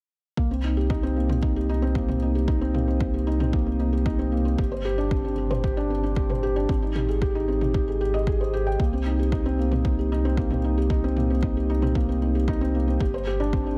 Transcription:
0.37 C2 A#3, kick
0.51 C4
0.64 D#4
0.77 G4
0.90 D#4, kick
1.03 C4
1.16 A#3
1.29 C4, mid tom
1.43 D#4, kick
1.56 G4
1.69 D#4
1.82 C4
1.95 A#3, kick
2.09 C4, mid tom
2.22 D#4
2.35 G4
2.48 D#4, kick
2.61 C4
2.74 A#3, mid tom
2.88 C4
3.01 D#4, kick
3.14 G4
3.27 D#4
3.40 C4, mid tom
3.53 A#3, kick
3.66 C4
3.79 D#4
3.93 G4
4.06 D#4, kick
4.19 C4
4.32 A#3
4.45 C4
4.58 G1 G4, kick
4.72 C5
4.85 G4
4.98 D4
5.11 C4, kick
5.25 D4
5.38 G4
5.51 C5, mid tom
5.64 G4, kick
5.77 D4
5.90 C4
6.03 D4
6.16 G4, kick
6.30 C5, mid tom
6.43 G4
6.56 D4
6.69 G#1 C4, kick
6.83 D#4
6.95 G4, mid tom
7.09 G#4
7.22 G4, kick
7.35 D#4
7.48 C4
7.61 D#4, mid tom
7.74 G4, kick
7.88 G#4
8.01 G4
8.14 D#5
8.27 G#4, kick
8.41 C5
8.54 G4
8.67 G5
8.80 C2 A#3, kick
8.93 C4
9.06 D#4
9.19 G4
9.32 D#4, kick
9.46 C4
9.59 A#3
9.72 C4, mid tom
9.85 D#4, kick
9.99 G4
10.12 D#4
10.25 C4
10.37 A#3, kick
10.51 C4, mid tom
10.64 D#4
10.78 G4
10.90 D#4, kick
11.04 C4
11.17 A#3, mid tom
11.30 C4
11.43 D#4, kick
11.57 G4
11.70 D#4
11.82 C4, mid tom
11.95 A#3, kick
12.09 C4
12.22 D#4
12.35 G4
12.48 D#4, kick
12.61 C4
12.75 A#3
12.88 C4
13.00 G1 G4, kick
13.14 C5
13.27 G4
13.40 D4
13.53 C4, kick
13.66 D4

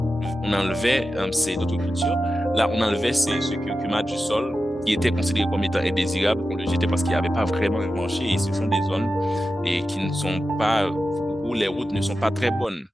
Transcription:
Already playing: D#2 A#2 D#4 A#4 D5 G5
0.02 D#4
0.25 G5
0.46 D#4
0.69 D5
0.92 D#4
1.14 A#4
1.36 D#4
1.56 F2
1.79 D4
2.02 F5
2.23 D4
2.45 C5
2.68 D4
2.89 G#4
3.08 D4
3.27 C3 D6
3.31 G#6 C7
3.47 D4
3.70 F5
3.90 D4
4.11 C5
4.32 D4
4.54 G#4
4.76 D4
4.97 F2
5.18 D4
5.39 G5
5.60 D4
5.83 A#4
6.02 D4
6.25 G4
6.45 D4
6.67 F2
6.89 D#4
7.07 G5
7.28 D#4
7.48 A#4
7.67 D#4
7.89 F4
8.11 D#4
8.31 G2
8.52 D4
8.72 A5
8.93 D4
9.15 A#4
9.35 D4
9.57 F4
9.79 D4
10.03 D3
10.24 D4
10.49 A5
10.72 D4
10.95 A#4
11.20 D4
11.44 F4
11.70 D4
11.95 G2
12.23 D#4
12.47 G5

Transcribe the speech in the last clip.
enlevait, um, ces d'autres cultures. Là, on enlevait ces, ce curcuma du sol qui était considéré comme étant indésirable, on le jetait parce qu'il n'y avait pas vraiment un marché et ce sont des zones et qui ne sont pas, où les routes ne sont pas très bonnes.